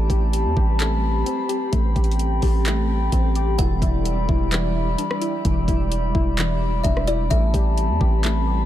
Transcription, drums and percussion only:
0, 0, Header, 1, 2, 480
1, 0, Start_track
1, 0, Key_signature, 1, "minor"
1, 0, Tempo, 465116
1, 1783, Time_signature, 4, 2, 24, 8
1, 8935, End_track
2, 0, Start_track
2, 0, Title_t, "Drums"
2, 101, Note_on_c, 9, 36, 88
2, 104, Note_on_c, 9, 42, 63
2, 204, Note_off_c, 9, 36, 0
2, 208, Note_off_c, 9, 42, 0
2, 345, Note_on_c, 9, 42, 71
2, 448, Note_off_c, 9, 42, 0
2, 585, Note_on_c, 9, 36, 92
2, 688, Note_off_c, 9, 36, 0
2, 822, Note_on_c, 9, 42, 78
2, 830, Note_on_c, 9, 39, 118
2, 926, Note_off_c, 9, 42, 0
2, 934, Note_off_c, 9, 39, 0
2, 1304, Note_on_c, 9, 42, 72
2, 1407, Note_off_c, 9, 42, 0
2, 1541, Note_on_c, 9, 42, 62
2, 1644, Note_off_c, 9, 42, 0
2, 1782, Note_on_c, 9, 42, 73
2, 1783, Note_on_c, 9, 36, 106
2, 1885, Note_off_c, 9, 42, 0
2, 1886, Note_off_c, 9, 36, 0
2, 2021, Note_on_c, 9, 36, 88
2, 2023, Note_on_c, 9, 42, 40
2, 2104, Note_off_c, 9, 42, 0
2, 2104, Note_on_c, 9, 42, 53
2, 2124, Note_off_c, 9, 36, 0
2, 2183, Note_off_c, 9, 42, 0
2, 2183, Note_on_c, 9, 42, 68
2, 2264, Note_off_c, 9, 42, 0
2, 2264, Note_on_c, 9, 42, 73
2, 2367, Note_off_c, 9, 42, 0
2, 2500, Note_on_c, 9, 46, 57
2, 2505, Note_on_c, 9, 36, 92
2, 2603, Note_off_c, 9, 46, 0
2, 2608, Note_off_c, 9, 36, 0
2, 2741, Note_on_c, 9, 42, 77
2, 2749, Note_on_c, 9, 39, 119
2, 2844, Note_off_c, 9, 42, 0
2, 2852, Note_off_c, 9, 39, 0
2, 3223, Note_on_c, 9, 42, 72
2, 3224, Note_on_c, 9, 36, 84
2, 3326, Note_off_c, 9, 42, 0
2, 3327, Note_off_c, 9, 36, 0
2, 3462, Note_on_c, 9, 42, 62
2, 3565, Note_off_c, 9, 42, 0
2, 3703, Note_on_c, 9, 42, 76
2, 3704, Note_on_c, 9, 36, 114
2, 3806, Note_off_c, 9, 42, 0
2, 3807, Note_off_c, 9, 36, 0
2, 3941, Note_on_c, 9, 36, 95
2, 3945, Note_on_c, 9, 42, 66
2, 4044, Note_off_c, 9, 36, 0
2, 4049, Note_off_c, 9, 42, 0
2, 4184, Note_on_c, 9, 42, 74
2, 4287, Note_off_c, 9, 42, 0
2, 4426, Note_on_c, 9, 36, 95
2, 4529, Note_off_c, 9, 36, 0
2, 4663, Note_on_c, 9, 42, 79
2, 4671, Note_on_c, 9, 39, 126
2, 4766, Note_off_c, 9, 42, 0
2, 4774, Note_off_c, 9, 39, 0
2, 5144, Note_on_c, 9, 42, 70
2, 5248, Note_off_c, 9, 42, 0
2, 5271, Note_on_c, 9, 37, 99
2, 5374, Note_off_c, 9, 37, 0
2, 5382, Note_on_c, 9, 42, 67
2, 5486, Note_off_c, 9, 42, 0
2, 5624, Note_on_c, 9, 36, 108
2, 5624, Note_on_c, 9, 42, 77
2, 5727, Note_off_c, 9, 42, 0
2, 5728, Note_off_c, 9, 36, 0
2, 5862, Note_on_c, 9, 36, 88
2, 5866, Note_on_c, 9, 42, 63
2, 5965, Note_off_c, 9, 36, 0
2, 5969, Note_off_c, 9, 42, 0
2, 6105, Note_on_c, 9, 42, 70
2, 6209, Note_off_c, 9, 42, 0
2, 6346, Note_on_c, 9, 36, 98
2, 6449, Note_off_c, 9, 36, 0
2, 6582, Note_on_c, 9, 42, 79
2, 6590, Note_on_c, 9, 39, 118
2, 6686, Note_off_c, 9, 42, 0
2, 6694, Note_off_c, 9, 39, 0
2, 7064, Note_on_c, 9, 36, 89
2, 7064, Note_on_c, 9, 42, 75
2, 7167, Note_off_c, 9, 36, 0
2, 7167, Note_off_c, 9, 42, 0
2, 7191, Note_on_c, 9, 37, 95
2, 7294, Note_off_c, 9, 37, 0
2, 7301, Note_on_c, 9, 42, 64
2, 7404, Note_off_c, 9, 42, 0
2, 7542, Note_on_c, 9, 42, 76
2, 7543, Note_on_c, 9, 36, 110
2, 7645, Note_off_c, 9, 42, 0
2, 7646, Note_off_c, 9, 36, 0
2, 7781, Note_on_c, 9, 36, 93
2, 7785, Note_on_c, 9, 42, 65
2, 7884, Note_off_c, 9, 36, 0
2, 7888, Note_off_c, 9, 42, 0
2, 8024, Note_on_c, 9, 42, 69
2, 8127, Note_off_c, 9, 42, 0
2, 8264, Note_on_c, 9, 36, 98
2, 8368, Note_off_c, 9, 36, 0
2, 8501, Note_on_c, 9, 42, 81
2, 8509, Note_on_c, 9, 39, 125
2, 8604, Note_off_c, 9, 42, 0
2, 8612, Note_off_c, 9, 39, 0
2, 8935, End_track
0, 0, End_of_file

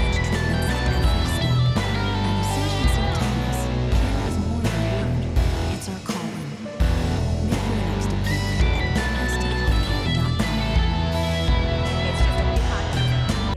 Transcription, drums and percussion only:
0, 0, Header, 1, 2, 480
1, 0, Start_track
1, 0, Key_signature, 1, "minor"
1, 0, Tempo, 721154
1, 693, Time_signature, 4, 2, 24, 8
1, 9010, End_track
2, 0, Start_track
2, 0, Title_t, "Drums"
2, 213, Note_on_c, 9, 46, 49
2, 217, Note_on_c, 9, 38, 93
2, 279, Note_off_c, 9, 46, 0
2, 284, Note_off_c, 9, 38, 0
2, 460, Note_on_c, 9, 38, 53
2, 526, Note_off_c, 9, 38, 0
2, 574, Note_on_c, 9, 43, 78
2, 640, Note_off_c, 9, 43, 0
2, 691, Note_on_c, 9, 36, 97
2, 691, Note_on_c, 9, 46, 52
2, 758, Note_off_c, 9, 36, 0
2, 758, Note_off_c, 9, 46, 0
2, 1170, Note_on_c, 9, 46, 55
2, 1175, Note_on_c, 9, 38, 104
2, 1237, Note_off_c, 9, 46, 0
2, 1242, Note_off_c, 9, 38, 0
2, 1650, Note_on_c, 9, 46, 48
2, 1717, Note_off_c, 9, 46, 0
2, 1890, Note_on_c, 9, 36, 98
2, 1957, Note_off_c, 9, 36, 0
2, 2133, Note_on_c, 9, 46, 46
2, 2138, Note_on_c, 9, 38, 84
2, 2199, Note_off_c, 9, 46, 0
2, 2204, Note_off_c, 9, 38, 0
2, 2608, Note_on_c, 9, 46, 47
2, 2609, Note_on_c, 9, 36, 92
2, 2674, Note_off_c, 9, 46, 0
2, 2676, Note_off_c, 9, 36, 0
2, 3090, Note_on_c, 9, 46, 57
2, 3094, Note_on_c, 9, 38, 114
2, 3156, Note_off_c, 9, 46, 0
2, 3161, Note_off_c, 9, 38, 0
2, 3568, Note_on_c, 9, 46, 58
2, 3569, Note_on_c, 9, 36, 91
2, 3634, Note_off_c, 9, 46, 0
2, 3636, Note_off_c, 9, 36, 0
2, 4049, Note_on_c, 9, 46, 44
2, 4054, Note_on_c, 9, 38, 82
2, 4116, Note_off_c, 9, 46, 0
2, 4120, Note_off_c, 9, 38, 0
2, 4526, Note_on_c, 9, 46, 52
2, 4527, Note_on_c, 9, 36, 89
2, 4593, Note_off_c, 9, 46, 0
2, 4594, Note_off_c, 9, 36, 0
2, 5002, Note_on_c, 9, 46, 54
2, 5007, Note_on_c, 9, 38, 121
2, 5068, Note_off_c, 9, 46, 0
2, 5073, Note_off_c, 9, 38, 0
2, 5484, Note_on_c, 9, 46, 46
2, 5550, Note_off_c, 9, 46, 0
2, 5723, Note_on_c, 9, 36, 107
2, 5789, Note_off_c, 9, 36, 0
2, 5957, Note_on_c, 9, 46, 44
2, 5961, Note_on_c, 9, 38, 92
2, 6023, Note_off_c, 9, 46, 0
2, 6028, Note_off_c, 9, 38, 0
2, 6437, Note_on_c, 9, 46, 50
2, 6440, Note_on_c, 9, 36, 94
2, 6503, Note_off_c, 9, 46, 0
2, 6506, Note_off_c, 9, 36, 0
2, 6915, Note_on_c, 9, 46, 59
2, 6920, Note_on_c, 9, 38, 113
2, 6982, Note_off_c, 9, 46, 0
2, 6987, Note_off_c, 9, 38, 0
2, 7160, Note_on_c, 9, 36, 99
2, 7226, Note_off_c, 9, 36, 0
2, 7400, Note_on_c, 9, 46, 49
2, 7467, Note_off_c, 9, 46, 0
2, 7641, Note_on_c, 9, 36, 93
2, 7708, Note_off_c, 9, 36, 0
2, 7885, Note_on_c, 9, 38, 46
2, 7952, Note_off_c, 9, 38, 0
2, 8121, Note_on_c, 9, 36, 82
2, 8188, Note_off_c, 9, 36, 0
2, 8242, Note_on_c, 9, 43, 73
2, 8308, Note_off_c, 9, 43, 0
2, 8362, Note_on_c, 9, 36, 93
2, 8362, Note_on_c, 9, 49, 94
2, 8428, Note_off_c, 9, 36, 0
2, 8428, Note_off_c, 9, 49, 0
2, 8604, Note_on_c, 9, 51, 70
2, 8671, Note_off_c, 9, 51, 0
2, 8843, Note_on_c, 9, 51, 85
2, 8848, Note_on_c, 9, 38, 110
2, 8910, Note_off_c, 9, 51, 0
2, 8914, Note_off_c, 9, 38, 0
2, 9010, End_track
0, 0, End_of_file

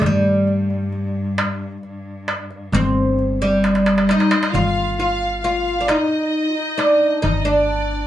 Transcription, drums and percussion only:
0, 0, Header, 1, 2, 480
1, 0, Start_track
1, 0, Tempo, 900901
1, 15, Time_signature, 10, 3, 24, 8
1, 4296, End_track
2, 0, Start_track
2, 0, Title_t, "Darbuka"
2, 9, Note_on_c, 9, 64, 94
2, 62, Note_off_c, 9, 64, 0
2, 252, Note_on_c, 9, 62, 31
2, 306, Note_off_c, 9, 62, 0
2, 374, Note_on_c, 9, 62, 32
2, 428, Note_off_c, 9, 62, 0
2, 493, Note_on_c, 9, 62, 31
2, 546, Note_off_c, 9, 62, 0
2, 736, Note_on_c, 9, 63, 82
2, 789, Note_off_c, 9, 63, 0
2, 976, Note_on_c, 9, 62, 26
2, 1029, Note_off_c, 9, 62, 0
2, 1215, Note_on_c, 9, 63, 72
2, 1268, Note_off_c, 9, 63, 0
2, 1335, Note_on_c, 9, 62, 32
2, 1388, Note_off_c, 9, 62, 0
2, 1456, Note_on_c, 9, 64, 91
2, 1510, Note_off_c, 9, 64, 0
2, 1698, Note_on_c, 9, 62, 30
2, 1751, Note_off_c, 9, 62, 0
2, 1939, Note_on_c, 9, 63, 65
2, 1993, Note_off_c, 9, 63, 0
2, 1999, Note_on_c, 9, 62, 69
2, 2052, Note_off_c, 9, 62, 0
2, 2058, Note_on_c, 9, 63, 68
2, 2112, Note_off_c, 9, 63, 0
2, 2120, Note_on_c, 9, 62, 81
2, 2173, Note_off_c, 9, 62, 0
2, 2179, Note_on_c, 9, 63, 70
2, 2232, Note_off_c, 9, 63, 0
2, 2239, Note_on_c, 9, 62, 79
2, 2292, Note_off_c, 9, 62, 0
2, 2297, Note_on_c, 9, 63, 90
2, 2350, Note_off_c, 9, 63, 0
2, 2359, Note_on_c, 9, 62, 100
2, 2412, Note_off_c, 9, 62, 0
2, 2419, Note_on_c, 9, 64, 89
2, 2473, Note_off_c, 9, 64, 0
2, 3135, Note_on_c, 9, 63, 82
2, 3188, Note_off_c, 9, 63, 0
2, 3617, Note_on_c, 9, 63, 69
2, 3671, Note_off_c, 9, 63, 0
2, 3738, Note_on_c, 9, 62, 28
2, 3791, Note_off_c, 9, 62, 0
2, 3856, Note_on_c, 9, 64, 76
2, 3909, Note_off_c, 9, 64, 0
2, 4296, End_track
0, 0, End_of_file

